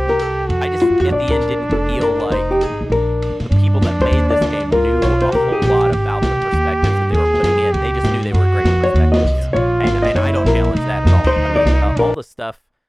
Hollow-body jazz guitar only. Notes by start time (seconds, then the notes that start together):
0.09 A#4
0.22 A4
0.82 F4
1.00 F#4
1.12 D5
1.31 A#4
1.73 A4
2.02 A#4
2.32 C5
2.51 G4
2.63 G#4
2.92 A#4
4.02 C5
4.31 D5
4.73 A#4
5.02 C#5
5.22 C5
5.35 A#4
5.52 G#4
5.65 G4
8.83 C#5
9.12 D#5
9.53 C#5
9.84 F5
10.03 D#5
10.16 C#5
10.35 C5
10.47 A#4
11.27 C5
11.56 D5
11.99 A#4